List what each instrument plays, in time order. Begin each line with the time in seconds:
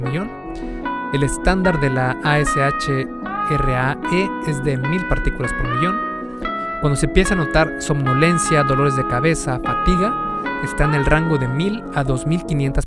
0.03 grand piano F#1 F#2, clean electric guitar F#4
0.23 grand piano C#3
0.43 grand piano E3
0.62 grand piano B3
0.83 grand piano C#4, clean electric guitar B4
1.04 grand piano B3
1.23 grand piano E3
1.43 grand piano B3
1.62 grand piano C#2 C#3, clean electric guitar B4
1.83 grand piano C#3
2.03 grand piano E3
2.23 grand piano B3, clean electric guitar C#5
2.42 grand piano C#4
2.47 clean electric guitar D#5
2.63 grand piano B3
2.83 grand piano E3
3.02 grand piano B3
3.22 grand piano G#1 G#2
3.26 clean electric guitar G#4
3.43 grand piano D#3
3.62 grand piano F#3
3.82 grand piano B3, clean electric guitar F#4
4.02 grand piano D#4, clean electric guitar B4
4.23 grand piano B3
4.43 grand piano F#3
4.62 grand piano B3
4.82 grand piano D#2 D#3, clean electric guitar B4
5.02 grand piano D#3
5.23 grand piano F#3
5.43 grand piano B3, clean electric guitar C#5
5.62 grand piano D#4, clean electric guitar D#5
5.82 grand piano B3
6.02 grand piano F#3
6.21 grand piano B3
6.41 grand piano C#2, clean electric guitar E5
6.61 grand piano G#2
6.81 grand piano C#3
7.02 grand piano E3
7.22 grand piano G#3, clean electric guitar C#5
7.42 grand piano E3
7.61 grand piano C#3
7.82 grand piano E3
8.02 grand piano G#1 G#2
8.06 clean electric guitar G#4
8.23 grand piano G#2
8.42 grand piano C#3, clean electric guitar G#4
8.63 grand piano E3
8.82 grand piano G#3
9.02 grand piano E3
9.23 grand piano C#3
9.43 grand piano E3
9.64 grand piano D#1 D#2, clean electric guitar G#4
9.84 grand piano A#2
10.04 grand piano D#3
10.23 grand piano G#3
10.44 grand piano C#4, clean electric guitar B4
10.65 grand piano G#3
10.83 grand piano D#3, clean electric guitar A#4
11.04 grand piano G#3
11.25 grand piano F#1 F#2
11.45 grand piano C#3
11.65 grand piano A#3
11.85 grand piano C#4, clean electric guitar G#4
12.06 grand piano E4
12.25 grand piano C#4
12.45 grand piano A#3
12.65 grand piano C#4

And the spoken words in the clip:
millón. El estándar de la ASHRAE es de 1000 partículas por millón. Cuando se empieza a notar somnolencia, dolores de cabeza, fatiga, está en el rango de 1000 a 2500